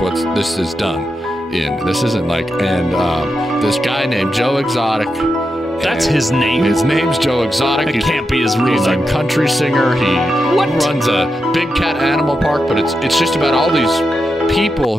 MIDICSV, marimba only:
0, 0, Header, 1, 2, 480
1, 0, Start_track
1, 0, Tempo, 566038
1, 1414, Time_signature, 3, 2, 24, 8
1, 12592, End_track
2, 0, Start_track
2, 0, Title_t, "Marimba"
2, 0, Program_c, 0, 12
2, 91, Note_on_c, 0, 64, 70
2, 211, Note_on_c, 0, 76, 56
2, 249, Note_off_c, 0, 64, 0
2, 369, Note_off_c, 0, 76, 0
2, 691, Note_on_c, 0, 64, 57
2, 849, Note_off_c, 0, 64, 0
2, 1052, Note_on_c, 0, 68, 56
2, 1209, Note_off_c, 0, 68, 0
2, 1533, Note_on_c, 0, 62, 78
2, 1652, Note_on_c, 0, 73, 59
2, 1690, Note_off_c, 0, 62, 0
2, 1809, Note_off_c, 0, 73, 0
2, 2130, Note_on_c, 0, 62, 65
2, 2288, Note_off_c, 0, 62, 0
2, 2492, Note_on_c, 0, 64, 62
2, 2649, Note_off_c, 0, 64, 0
2, 2731, Note_on_c, 0, 62, 62
2, 2889, Note_off_c, 0, 62, 0
2, 2970, Note_on_c, 0, 62, 82
2, 3091, Note_on_c, 0, 73, 64
2, 3128, Note_off_c, 0, 62, 0
2, 3249, Note_off_c, 0, 73, 0
2, 3572, Note_on_c, 0, 62, 67
2, 3729, Note_off_c, 0, 62, 0
2, 3932, Note_on_c, 0, 64, 65
2, 4089, Note_off_c, 0, 64, 0
2, 4170, Note_on_c, 0, 62, 63
2, 4329, Note_off_c, 0, 62, 0
2, 4409, Note_on_c, 0, 64, 88
2, 4532, Note_on_c, 0, 76, 66
2, 4568, Note_off_c, 0, 64, 0
2, 4689, Note_off_c, 0, 76, 0
2, 5012, Note_on_c, 0, 64, 68
2, 5169, Note_off_c, 0, 64, 0
2, 5371, Note_on_c, 0, 68, 67
2, 5529, Note_off_c, 0, 68, 0
2, 5612, Note_on_c, 0, 64, 65
2, 5769, Note_off_c, 0, 64, 0
2, 5852, Note_on_c, 0, 64, 88
2, 5969, Note_on_c, 0, 76, 72
2, 6009, Note_off_c, 0, 64, 0
2, 6128, Note_off_c, 0, 76, 0
2, 6451, Note_on_c, 0, 64, 73
2, 6609, Note_off_c, 0, 64, 0
2, 6810, Note_on_c, 0, 68, 68
2, 6968, Note_off_c, 0, 68, 0
2, 7050, Note_on_c, 0, 64, 72
2, 7209, Note_off_c, 0, 64, 0
2, 7291, Note_on_c, 0, 62, 95
2, 7413, Note_on_c, 0, 73, 73
2, 7449, Note_off_c, 0, 62, 0
2, 7569, Note_off_c, 0, 73, 0
2, 7892, Note_on_c, 0, 62, 77
2, 8049, Note_off_c, 0, 62, 0
2, 8254, Note_on_c, 0, 64, 76
2, 8410, Note_off_c, 0, 64, 0
2, 8493, Note_on_c, 0, 62, 73
2, 8650, Note_off_c, 0, 62, 0
2, 8731, Note_on_c, 0, 62, 94
2, 8854, Note_on_c, 0, 73, 69
2, 8889, Note_off_c, 0, 62, 0
2, 9010, Note_off_c, 0, 73, 0
2, 9332, Note_on_c, 0, 62, 75
2, 9489, Note_off_c, 0, 62, 0
2, 9691, Note_on_c, 0, 64, 76
2, 9849, Note_off_c, 0, 64, 0
2, 9932, Note_on_c, 0, 62, 76
2, 10089, Note_off_c, 0, 62, 0
2, 10171, Note_on_c, 0, 64, 95
2, 10291, Note_on_c, 0, 76, 76
2, 10329, Note_off_c, 0, 64, 0
2, 10449, Note_off_c, 0, 76, 0
2, 10532, Note_on_c, 0, 68, 95
2, 10689, Note_off_c, 0, 68, 0
2, 10772, Note_on_c, 0, 64, 80
2, 10929, Note_off_c, 0, 64, 0
2, 11131, Note_on_c, 0, 68, 70
2, 11289, Note_off_c, 0, 68, 0
2, 11371, Note_on_c, 0, 64, 73
2, 11529, Note_off_c, 0, 64, 0
2, 11611, Note_on_c, 0, 64, 98
2, 11732, Note_on_c, 0, 76, 76
2, 11769, Note_off_c, 0, 64, 0
2, 11889, Note_off_c, 0, 76, 0
2, 11973, Note_on_c, 0, 68, 94
2, 12130, Note_off_c, 0, 68, 0
2, 12215, Note_on_c, 0, 64, 82
2, 12370, Note_off_c, 0, 64, 0
2, 12592, End_track
0, 0, End_of_file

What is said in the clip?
what this is done in. This isn't like and um, this guy named Joe Exotic. That's his name? His name's Joe Exotic. That can't be his real he's name. a country singer. He What? runs a big cat animal park, but it's it's just about all these people